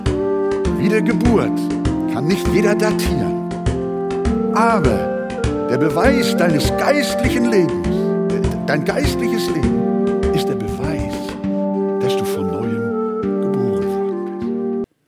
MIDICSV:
0, 0, Header, 1, 4, 480
1, 0, Start_track
1, 0, Key_signature, -2, "minor"
1, 0, Tempo, 598205
1, 542, Time_signature, 3, 2, 24, 8
1, 11909, End_track
2, 0, Start_track
2, 0, Title_t, "Native American-style wooden flute"
2, 0, Program_c, 0, 77
2, 67, Note_on_c, 0, 67, 96
2, 536, Note_on_c, 0, 65, 83
2, 548, Note_off_c, 0, 67, 0
2, 791, Note_on_c, 0, 63, 78
2, 803, Note_off_c, 0, 65, 0
2, 1027, Note_on_c, 0, 62, 89
2, 1039, Note_off_c, 0, 63, 0
2, 1499, Note_on_c, 0, 63, 80
2, 1511, Note_off_c, 0, 62, 0
2, 1746, Note_on_c, 0, 67, 88
2, 1758, Note_off_c, 0, 63, 0
2, 1775, Note_on_c, 0, 65, 96
2, 1783, Note_off_c, 0, 67, 0
2, 2703, Note_off_c, 0, 65, 0
2, 2971, Note_on_c, 0, 67, 74
2, 3436, Note_on_c, 0, 69, 79
2, 3448, Note_off_c, 0, 67, 0
2, 3692, Note_on_c, 0, 70, 81
2, 3704, Note_off_c, 0, 69, 0
2, 3923, Note_on_c, 0, 72, 88
2, 3935, Note_off_c, 0, 70, 0
2, 4318, Note_on_c, 0, 70, 60
2, 4330, Note_off_c, 0, 72, 0
2, 4382, Note_on_c, 0, 69, 78
2, 4394, Note_off_c, 0, 70, 0
2, 4878, Note_on_c, 0, 70, 89
2, 4890, Note_off_c, 0, 69, 0
2, 5108, Note_on_c, 0, 72, 87
2, 5120, Note_off_c, 0, 70, 0
2, 5287, Note_on_c, 0, 63, 75
2, 5299, Note_off_c, 0, 72, 0
2, 5357, Note_on_c, 0, 74, 97
2, 5369, Note_off_c, 0, 63, 0
2, 5826, Note_on_c, 0, 65, 82
2, 5838, Note_off_c, 0, 74, 0
2, 6290, Note_on_c, 0, 67, 82
2, 6302, Note_off_c, 0, 65, 0
2, 6796, Note_off_c, 0, 67, 0
2, 7004, Note_on_c, 0, 65, 74
2, 7059, Note_off_c, 0, 65, 0
2, 7251, Note_on_c, 0, 65, 82
2, 7743, Note_on_c, 0, 67, 89
2, 7755, Note_off_c, 0, 65, 0
2, 8700, Note_off_c, 0, 67, 0
2, 9425, Note_on_c, 0, 67, 83
2, 9906, Note_on_c, 0, 70, 67
2, 9918, Note_off_c, 0, 67, 0
2, 9944, Note_on_c, 0, 69, 73
2, 9952, Note_off_c, 0, 70, 0
2, 10138, Note_on_c, 0, 70, 83
2, 10150, Note_off_c, 0, 69, 0
2, 10363, Note_on_c, 0, 69, 93
2, 10375, Note_off_c, 0, 70, 0
2, 10612, Note_on_c, 0, 67, 79
2, 10624, Note_off_c, 0, 69, 0
2, 11330, Note_on_c, 0, 65, 63
2, 11342, Note_off_c, 0, 67, 0
2, 11609, Note_on_c, 0, 67, 62
2, 11621, Note_off_c, 0, 65, 0
2, 11909, Note_off_c, 0, 67, 0
2, 11909, End_track
3, 0, Start_track
3, 0, Title_t, "Handpan"
3, 0, Program_c, 1, 114
3, 0, Note_on_c, 1, 55, 73
3, 52, Note_on_c, 1, 62, 78
3, 506, Note_off_c, 1, 55, 0
3, 528, Note_on_c, 1, 53, 71
3, 536, Note_off_c, 1, 62, 0
3, 538, Note_on_c, 1, 57, 77
3, 1019, Note_off_c, 1, 57, 0
3, 1019, Note_on_c, 1, 65, 71
3, 1496, Note_on_c, 1, 60, 72
3, 1500, Note_off_c, 1, 65, 0
3, 1945, Note_off_c, 1, 53, 0
3, 1973, Note_on_c, 1, 53, 74
3, 1978, Note_off_c, 1, 60, 0
3, 1980, Note_on_c, 1, 57, 81
3, 2455, Note_on_c, 1, 65, 75
3, 2460, Note_off_c, 1, 57, 0
3, 2938, Note_off_c, 1, 65, 0
3, 2944, Note_on_c, 1, 60, 74
3, 3388, Note_off_c, 1, 53, 0
3, 3422, Note_off_c, 1, 60, 0
3, 3422, Note_on_c, 1, 58, 84
3, 3432, Note_on_c, 1, 55, 69
3, 3901, Note_off_c, 1, 58, 0
3, 3901, Note_on_c, 1, 67, 72
3, 4381, Note_off_c, 1, 67, 0
3, 4384, Note_on_c, 1, 62, 76
3, 4838, Note_off_c, 1, 55, 0
3, 4861, Note_on_c, 1, 58, 86
3, 4862, Note_off_c, 1, 62, 0
3, 4866, Note_on_c, 1, 55, 78
3, 5337, Note_on_c, 1, 67, 76
3, 5341, Note_off_c, 1, 58, 0
3, 5819, Note_off_c, 1, 67, 0
3, 5822, Note_on_c, 1, 62, 75
3, 6274, Note_off_c, 1, 55, 0
3, 6295, Note_on_c, 1, 57, 84
3, 6301, Note_off_c, 1, 62, 0
3, 6306, Note_on_c, 1, 53, 80
3, 6774, Note_on_c, 1, 65, 68
3, 6777, Note_off_c, 1, 57, 0
3, 7253, Note_on_c, 1, 60, 78
3, 7256, Note_off_c, 1, 65, 0
3, 7713, Note_off_c, 1, 53, 0
3, 7735, Note_off_c, 1, 60, 0
3, 7735, Note_on_c, 1, 55, 83
3, 7736, Note_on_c, 1, 58, 86
3, 8213, Note_on_c, 1, 67, 69
3, 8217, Note_off_c, 1, 58, 0
3, 8695, Note_off_c, 1, 67, 0
3, 8699, Note_on_c, 1, 62, 69
3, 9147, Note_off_c, 1, 55, 0
3, 9169, Note_off_c, 1, 62, 0
3, 9176, Note_on_c, 1, 55, 71
3, 9179, Note_on_c, 1, 62, 77
3, 9655, Note_on_c, 1, 67, 62
3, 9658, Note_off_c, 1, 62, 0
3, 10136, Note_off_c, 1, 67, 0
3, 10136, Note_on_c, 1, 58, 66
3, 10588, Note_off_c, 1, 55, 0
3, 10616, Note_on_c, 1, 62, 72
3, 10617, Note_off_c, 1, 58, 0
3, 10617, Note_on_c, 1, 55, 72
3, 11091, Note_on_c, 1, 67, 67
3, 11097, Note_off_c, 1, 62, 0
3, 11569, Note_on_c, 1, 58, 68
3, 11574, Note_off_c, 1, 67, 0
3, 11909, Note_off_c, 1, 55, 0
3, 11909, Note_off_c, 1, 58, 0
3, 11909, End_track
4, 0, Start_track
4, 0, Title_t, "Cajon"
4, 48, Note_on_c, 9, 36, 61
4, 128, Note_off_c, 9, 36, 0
4, 169, Note_on_c, 9, 38, 19
4, 250, Note_off_c, 9, 38, 0
4, 413, Note_on_c, 9, 38, 48
4, 493, Note_off_c, 9, 38, 0
4, 521, Note_on_c, 9, 36, 53
4, 521, Note_on_c, 9, 38, 17
4, 602, Note_off_c, 9, 36, 0
4, 602, Note_off_c, 9, 38, 0
4, 888, Note_on_c, 9, 38, 44
4, 969, Note_off_c, 9, 38, 0
4, 1004, Note_on_c, 9, 36, 65
4, 1084, Note_off_c, 9, 36, 0
4, 1367, Note_on_c, 9, 38, 49
4, 1447, Note_off_c, 9, 38, 0
4, 1486, Note_on_c, 9, 36, 59
4, 1566, Note_off_c, 9, 36, 0
4, 1615, Note_on_c, 9, 38, 19
4, 1695, Note_off_c, 9, 38, 0
4, 1852, Note_on_c, 9, 38, 45
4, 1933, Note_off_c, 9, 38, 0
4, 1968, Note_on_c, 9, 36, 57
4, 1968, Note_on_c, 9, 38, 17
4, 2048, Note_off_c, 9, 36, 0
4, 2048, Note_off_c, 9, 38, 0
4, 2210, Note_on_c, 9, 38, 19
4, 2290, Note_off_c, 9, 38, 0
4, 2334, Note_on_c, 9, 38, 48
4, 2415, Note_off_c, 9, 38, 0
4, 2452, Note_on_c, 9, 36, 54
4, 2452, Note_on_c, 9, 38, 19
4, 2532, Note_off_c, 9, 36, 0
4, 2532, Note_off_c, 9, 38, 0
4, 2579, Note_on_c, 9, 38, 19
4, 2659, Note_off_c, 9, 38, 0
4, 2701, Note_on_c, 9, 38, 21
4, 2781, Note_off_c, 9, 38, 0
4, 2816, Note_on_c, 9, 38, 45
4, 2896, Note_off_c, 9, 38, 0
4, 2939, Note_on_c, 9, 36, 61
4, 3019, Note_off_c, 9, 36, 0
4, 3057, Note_on_c, 9, 38, 20
4, 3137, Note_off_c, 9, 38, 0
4, 3294, Note_on_c, 9, 38, 44
4, 3375, Note_off_c, 9, 38, 0
4, 3411, Note_on_c, 9, 36, 59
4, 3411, Note_on_c, 9, 38, 17
4, 3491, Note_off_c, 9, 36, 0
4, 3491, Note_off_c, 9, 38, 0
4, 3771, Note_on_c, 9, 38, 40
4, 3851, Note_off_c, 9, 38, 0
4, 3887, Note_on_c, 9, 36, 61
4, 3967, Note_off_c, 9, 36, 0
4, 4253, Note_on_c, 9, 38, 41
4, 4333, Note_off_c, 9, 38, 0
4, 4364, Note_on_c, 9, 36, 55
4, 4444, Note_off_c, 9, 36, 0
4, 4487, Note_on_c, 9, 38, 18
4, 4567, Note_off_c, 9, 38, 0
4, 4735, Note_on_c, 9, 38, 44
4, 4816, Note_off_c, 9, 38, 0
4, 4849, Note_on_c, 9, 36, 53
4, 4849, Note_on_c, 9, 38, 17
4, 4930, Note_off_c, 9, 36, 0
4, 4930, Note_off_c, 9, 38, 0
4, 5215, Note_on_c, 9, 38, 41
4, 5295, Note_off_c, 9, 38, 0
4, 5331, Note_on_c, 9, 36, 55
4, 5412, Note_off_c, 9, 36, 0
4, 5694, Note_on_c, 9, 38, 42
4, 5774, Note_off_c, 9, 38, 0
4, 5810, Note_on_c, 9, 36, 54
4, 5890, Note_off_c, 9, 36, 0
4, 5931, Note_on_c, 9, 38, 18
4, 6012, Note_off_c, 9, 38, 0
4, 6169, Note_on_c, 9, 38, 43
4, 6250, Note_off_c, 9, 38, 0
4, 6293, Note_on_c, 9, 36, 47
4, 6293, Note_on_c, 9, 38, 15
4, 6373, Note_off_c, 9, 36, 0
4, 6373, Note_off_c, 9, 38, 0
4, 6658, Note_on_c, 9, 38, 41
4, 6738, Note_off_c, 9, 38, 0
4, 6773, Note_on_c, 9, 36, 54
4, 6853, Note_off_c, 9, 36, 0
4, 7133, Note_on_c, 9, 38, 41
4, 7213, Note_off_c, 9, 38, 0
4, 7255, Note_on_c, 9, 36, 56
4, 7336, Note_off_c, 9, 36, 0
4, 7372, Note_on_c, 9, 38, 18
4, 7453, Note_off_c, 9, 38, 0
4, 7609, Note_on_c, 9, 38, 44
4, 7689, Note_off_c, 9, 38, 0
4, 7727, Note_on_c, 9, 36, 48
4, 7808, Note_off_c, 9, 36, 0
4, 8082, Note_on_c, 9, 38, 37
4, 8162, Note_off_c, 9, 38, 0
4, 8208, Note_on_c, 9, 36, 55
4, 8208, Note_on_c, 9, 38, 15
4, 8289, Note_off_c, 9, 36, 0
4, 8289, Note_off_c, 9, 38, 0
4, 8451, Note_on_c, 9, 38, 17
4, 8531, Note_off_c, 9, 38, 0
4, 8571, Note_on_c, 9, 36, 33
4, 8651, Note_off_c, 9, 36, 0
4, 8696, Note_on_c, 9, 36, 36
4, 8776, Note_off_c, 9, 36, 0
4, 8818, Note_on_c, 9, 36, 39
4, 8898, Note_off_c, 9, 36, 0
4, 8931, Note_on_c, 9, 38, 44
4, 9011, Note_off_c, 9, 38, 0
4, 9057, Note_on_c, 9, 38, 46
4, 9137, Note_off_c, 9, 38, 0
4, 11909, End_track
0, 0, End_of_file